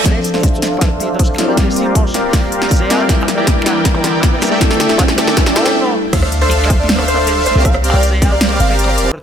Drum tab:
CC |----------------|----------------|----------------|----------------|
HH |x-x-x-x-x-x-x-x-|x-x-x-x-x-x-x-x-|x-x-x-x-x-x-x-x-|x-x-x-x-x-x-----|
SD |o--o--o-o-----o-|o-----o-o--o--o-|o-o-o-o-o-o-o-o-|oooooooooooo----|
BD |o---o---o---o---|o---o---o---o---|o---o---o---o---|o---o---o-------|

CC |x---------------|----------------|
HH |x-x-x-x-x-x-x-x-|x-x-x-x-x-x-x-x-|
SD |rr------or------|rr------o-------|
BD |o-----o---------|o-----o---------|